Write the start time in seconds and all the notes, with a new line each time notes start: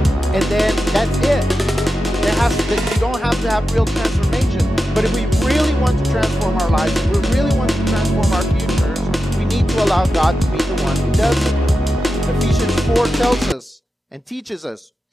Already playing: C#2
0.05 kick, closed hi-hat
0.23 closed hi-hat
0.33 F#1
0.41 snare, closed hi-hat
0.51 closed hi-hat
0.59 snare, closed hi-hat
0.69 snare, closed hi-hat
0.78 snare, closed hi-hat
0.87 snare, closed hi-hat
0.96 F#1, snare, closed hi-hat
1.05 F#1, closed hi-hat
1.14 closed hi-hat
1.23 snare, closed hi-hat
1.32 closed hi-hat
1.42 closed hi-hat
1.50 snare, closed hi-hat
1.60 snare, closed hi-hat
1.69 snare, closed hi-hat
1.78 F#1, snare, closed hi-hat
1.87 snare, closed hi-hat
2.05 snare, closed hi-hat
2.14 snare
2.23 snare, closed hi-hat, reverse cymbal
2.28 snare, closed hi-hat
2.32 snare, closed hi-hat
2.37 snare, closed hi-hat
2.41 F#1, kick, open hi-hat
2.51 F#1, snare
2.59 F#1, snare, closed hi-hat
2.69 snare
2.78 F#1, snare, closed hi-hat
2.87 snare, closed hi-hat
2.91 snare, closed hi-hat
2.96 kick, closed hi-hat
3.14 closed hi-hat
3.23 F#1
3.32 snare, closed hi-hat
3.42 closed hi-hat
3.50 closed hi-hat
3.68 closed hi-hat
3.78 kick
3.87 A1, snare, closed hi-hat
3.96 F#1, snare
4.05 snare, closed hi-hat
4.14 kick
4.23 kick, closed hi-hat
4.33 snare
4.41 kick, closed hi-hat
4.60 kick, closed hi-hat
4.69 F#1
4.78 snare, closed hi-hat
4.96 snare, closed hi-hat
5.05 snare
5.14 closed hi-hat
5.32 E1, kick, open hi-hat
5.42 C#2, snare
5.50 snare, closed hi-hat
5.55 snare, closed hi-hat
5.60 snare, closed hi-hat
5.64 snare, closed hi-hat
5.87 kick, closed hi-hat
6.05 closed hi-hat
6.14 F#1
6.23 snare, closed hi-hat
6.32 closed hi-hat
6.41 closed hi-hat
6.60 closed hi-hat
6.69 kick
6.77 A1, snare, closed hi-hat
6.87 F#1, snare
6.96 snare, closed hi-hat
7.05 kick
7.14 kick, closed hi-hat
7.24 snare
7.32 kick, closed hi-hat
7.50 kick, closed hi-hat
7.60 F#1
7.69 snare, closed hi-hat
7.87 snare, closed hi-hat
7.96 snare
8.05 closed hi-hat
8.23 E1, kick, open hi-hat
8.32 C#2, snare
8.41 F#1, closed hi-hat
8.51 kick
8.59 F#1, closed hi-hat
8.69 snare
8.78 F#1, kick, closed hi-hat
8.96 closed hi-hat
9.05 F#1
9.14 snare, closed hi-hat
9.23 closed hi-hat
9.32 closed hi-hat
9.51 closed hi-hat
9.60 kick
9.69 F#1, snare, closed hi-hat
9.78 F#1, snare
9.87 snare, closed hi-hat
9.96 kick
10.05 kick, closed hi-hat
10.14 snare
10.23 kick, closed hi-hat
10.41 kick, closed hi-hat
10.51 F#1
10.60 snare, closed hi-hat
10.78 snare, closed hi-hat
10.87 snare
10.96 closed hi-hat
11.14 F#1, kick, open hi-hat
11.23 C#2, snare
11.32 snare, closed hi-hat
11.37 snare, closed hi-hat
11.41 snare, closed hi-hat
11.46 snare, closed hi-hat
11.69 kick, closed hi-hat
11.87 closed hi-hat
11.96 F#1
12.05 snare, closed hi-hat
12.14 closed hi-hat
12.23 closed hi-hat
12.41 closed hi-hat
12.51 kick
12.59 F#1, snare, closed hi-hat
12.69 F#1, snare
12.78 snare, closed hi-hat
12.87 kick
12.96 snare, closed hi-hat
13.05 snare, closed hi-hat
13.14 snare, closed hi-hat
13.23 snare, closed hi-hat
13.32 snare, closed hi-hat
13.42 F#1, snare, closed hi-hat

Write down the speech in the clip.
and then that's it. There has that you don't have to have real transformation. But if we really want to transform our lives, if we really want to transform our futures, we need to allow God to be the one who does it. Ephesians 4 tells us and teaches us